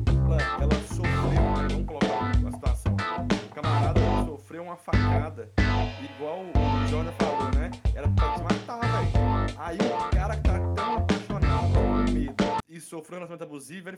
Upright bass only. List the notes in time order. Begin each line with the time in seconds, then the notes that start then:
0.07 C2
0.58 C2
0.91 A1
1.04 F1
1.23 F#1
1.37 G1
2.01 muted upright bass stroke
2.21 G1
2.66 muted upright bass stroke
2.86 G2
3.18 G1
3.64 A1
3.83 F#1
3.96 G1
4.93 G1
5.58 G1
6.55 G1
7.20 muted upright bass stroke
7.40 G1
7.85 muted upright bass stroke
8.05 G2
8.37 A1
8.83 A#1
9.02 F#1
9.15 G1
9.67 muted upright bass stroke
10.00 muted upright bass stroke
10.13 D2
10.45 F2
10.97 F2
11.30 D2
11.43 F1
11.62 F#1
11.75 G1
12.40 muted upright bass stroke